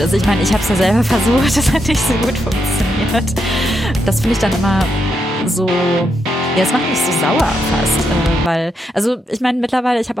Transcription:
0.00 0.23 D1 medium
0.00 0.19 D2 medium
0.00 0.19 A2 medium
0.24 0.51 G1 medium
0.24 0.52 G2 medium
0.24 0.53 D3 medium
0.24 0.53 G3 loud
0.24 kick medium
0.24 closed hi-hat medium
0.53 0.80 D1 loud
0.53 0.81 D2 loud
0.53 0.81 A2 loud
0.53 0.81 D3 medium
0.53 kick loud
0.53 closed hi-hat medium
0.81 1.08 D1 medium
0.81 1.05 D2 medium
0.81 1.05 A2 medium
0.81 closed hi-hat medium
1.09 1.36 F1 loud
1.09 1.39 F2 loud
1.09 1.39 C3 medium
1.09 1.39 F3 loud
1.09 snare medium
1.09 closed hi-hat medium
1.38 1.66 D1 medium
1.38 1.62 D2 medium
1.38 1.62 A2 medium
1.38 closed hi-hat medium
1.66 1.94 D1 medium
1.66 1.91 D2 medium
1.66 1.91 A2 medium
1.66 kick medium
1.66 closed hi-hat medium
1.95 2.23 A1 medium
1.95 2.23 A2 medium
1.95 2.24 E3 medium
1.95 2.24 A3 loud
1.95 kick medium
1.95 closed hi-hat medium
2.23 2.51 D1 medium
2.23 2.47 D2 medium
2.23 2.48 A2 medium
2.23 snare loud
2.23 closed hi-hat loud
2.52 2.80 G1 medium
2.52 2.79 G2 medium
2.52 2.79 D3 loud
2.52 2.80 G3 loud
2.52 kick medium
2.52 closed hi-hat medium
2.79 3.08 D1 loud
2.79 3.09 D2 loud
2.79 3.09 A2 loud
2.79 3.09 D3 loud
2.79 kick medium
2.79 closed hi-hat medium
3.09 3.38 D1 medium
3.09 3.34 D2 medium
3.09 3.34 A2 medium
3.09 closed hi-hat medium
3.36 3.67 F2 loud
3.36 3.67 C3 medium
3.36 3.67 F3 medium
3.36 snare medium
3.36 closed hi-hat medium
3.41 3.67 F1 medium
3.66 3.91 D2 medium
3.66 3.91 A2 medium
3.66 closed hi-hat medium
3.70 3.95 D1 medium
3.95 4.23 D1 medium
3.95 4.20 D2 medium
3.95 4.20 A2 medium
3.95 kick medium
3.95 closed hi-hat medium
4.23 4.52 A1 medium
4.23 4.52 A2 medium
4.23 4.53 E3 medium
4.23 4.54 A3 medium
4.23 kick loud
4.23 closed hi-hat medium
4.52 4.81 D1 medium
4.52 4.77 D2 medium
4.52 4.77 A2 medium
4.52 snare loud
4.52 closed hi-hat medium
4.81 5.09 G1 medium
4.81 5.10 G2 medium
4.81 5.10 D3 loud
4.81 5.11 G3 loud
4.81 kick medium
4.81 closed hi-hat medium
5.10 5.39 D2 loud
5.10 5.39 A2 medium
5.10 5.39 D3 loud
5.41 5.63 D2 medium
5.41 5.64 A2 medium
5.68 5.96 F2 medium
5.68 5.96 C3 loud
5.68 5.97 F3 loud
5.98 6.21 D2 medium
5.98 6.21 A2 medium
6.26 6.54 F2 medium
6.26 6.54 C3 medium
6.26 6.54 F3 loud
6.54 6.83 D2 medium
6.54 6.84 A2 medium
6.54 6.85 D3 loud
6.83 7.40 F2 medium
6.83 7.40 C3 medium
6.83 7.41 F3 loud
7.39 7.61 D1 loud
7.39 8.24 D2 loud
7.39 8.26 A2 loud
7.39 kick loud
7.39 crash loud
7.39 crash medium
7.44 8.26 D3 loud
7.70 7.90 D1 loud
7.97 8.18 D1 medium
7.97 snare loud
7.97 crash medium
8.26 8.46 D1 medium
8.26 8.46 A2 medium
8.26 8.46 D3 medium
8.26 kick medium
8.31 8.46 D2 medium

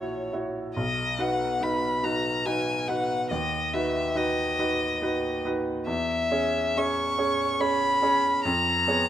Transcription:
0.00 0.78 A#1 soft
0.00 0.33 E4 soft
0.00 0.34 F#4 soft
0.00 0.32 C#5 soft
0.00 0.34 C#5 soft
0.33 0.72 E4 soft
0.33 0.72 F#4 soft
0.33 0.73 C#5 soft
0.75 1.18 B1 soft
0.75 1.22 D#5 medium
1.18 1.57 D#4 soft
1.18 1.58 F#4 soft
1.18 1.58 B4 soft
1.18 1.64 F#5 medium
1.61 2.00 D#4 soft
1.61 2.00 F#4 soft
1.61 2.01 B4 soft
1.61 2.05 B5 medium
2.03 2.42 D#4 soft
2.03 2.42 F#4 soft
2.03 2.42 B4 soft
2.03 2.47 A#5 medium
2.46 2.84 D#4 soft
2.46 2.84 F#4 soft
2.46 2.84 B4 soft
2.46 2.89 G#5 medium
2.87 3.27 D#4 soft
2.87 3.27 F#4 soft
2.87 3.27 B4 soft
2.87 3.30 F#5 medium
3.30 3.72 D#2 soft
3.30 3.75 D#5 medium
3.73 4.12 D#4 soft
3.73 4.12 F#4 soft
3.73 4.13 B4 soft
3.73 4.18 E5 medium
4.15 4.55 D#4 soft
4.15 4.55 F#4 soft
4.15 4.55 B4 soft
4.15 5.45 D#5 medium
4.59 4.99 D#4 soft
4.59 4.99 F#4 soft
4.59 4.99 B4 soft
5.02 5.41 D#4 soft
5.02 5.41 F#4 soft
5.02 5.41 B4 soft
5.45 5.83 D#4 soft
5.45 5.83 F#4 soft
5.45 5.84 B4 soft
5.87 6.30 E2 soft
5.87 6.78 E5 medium
6.31 6.73 C#4 soft
6.31 6.73 G#4 soft
6.31 6.73 C#5 soft
6.77 7.15 C#4 soft
6.77 7.15 G#4 soft
6.77 7.16 C#5 soft
6.77 7.62 C#6 medium
7.18 7.56 C#4 soft
7.18 7.56 G#4 soft
7.18 7.56 C#5 soft
7.60 7.98 C#4 soft
7.60 7.98 G#4 soft
7.60 7.98 C#5 soft
7.60 8.44 B5 medium
8.02 8.40 C#4 soft
8.02 8.41 G#4 soft
8.02 8.41 C#5 soft
8.44 8.86 F2 soft
8.44 9.09 A#5 medium
8.87 9.09 B3 soft
8.87 9.09 G#4 soft
8.87 9.09 C#5 soft

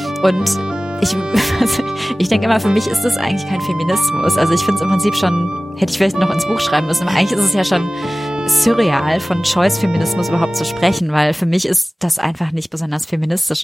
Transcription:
0.00 0.39 G2 medium
0.00 1.34 D3 medium
0.00 0.40 A#3 medium
0.00 2.28 G4 medium
0.06 0.41 D4 medium
0.06 0.27 D5 medium
0.25 0.42 C5 medium
0.39 2.27 G2 medium
0.39 2.27 A#3 medium
0.39 0.71 D4 medium
0.39 0.53 G4 medium
0.54 0.73 G4 medium
0.71 2.00 D4 medium
0.71 1.01 F4 medium
1.02 2.26 G4 medium
1.35 3.24 D3 medium
2.00 2.32 D4 medium
2.32 4.22 G2 medium
2.32 4.23 A#3 medium
2.32 3.92 D4 medium
2.32 2.62 G4 medium
2.63 4.22 G4 medium
2.63 2.72 G4 medium
2.63 2.72 A4 medium
2.63 2.96 C5 medium
2.94 3.28 F5 medium
3.26 7.09 D3 medium
3.26 3.59 G5 medium
3.58 3.89 C6 medium
3.91 4.25 D4 medium
3.91 3.98 G5 medium
3.91 3.99 A#5 medium
3.91 5.78 D6 loud
4.23 5.18 G2 medium
4.23 6.11 A#3 medium
4.23 6.13 D4 medium
4.23 4.55 G4 medium
4.56 6.11 G4 medium
5.19 5.50 G2 medium
5.52 5.82 F2 medium
5.82 6.12 E2 medium
6.13 8.02 D2 medium
6.13 8.04 D4 medium
6.13 6.46 F4 medium
6.13 6.79 D5 loud
6.46 7.75 F4 medium
6.78 7.70 C5 medium
7.12 10.90 D3 medium
7.72 8.04 F4 medium
7.72 7.80 G4 medium
7.72 7.79 A4 medium
7.72 8.06 C5 medium
8.03 8.98 D2 medium
8.03 9.92 D4 medium
8.03 8.36 F4 medium
8.03 8.69 A4 loud
8.38 9.93 F4 medium
8.67 9.02 D5 medium
8.98 9.31 F2 medium
8.98 9.62 C5 medium
9.32 9.64 G2 medium
9.63 9.95 A2 medium
9.63 11.00 A#4 medium
9.96 10.91 A#2 medium
9.96 11.00 G#3 medium
9.96 11.00 D4 medium
9.96 10.28 F4 medium
10.29 11.00 F4 medium
10.91 11.00 D3 medium

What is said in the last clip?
Und ich, also ich denke immer, für mich ist das eigentlich kein Feminismus. Also ich finde es im Prinzip schon, hätte ich vielleicht noch ins Buch schreiben müssen, aber eigentlich ist es ja schon surreal, von Choice-Feminismus überhaupt zu sprechen, weil für mich ist das einfach nicht besonders feministisch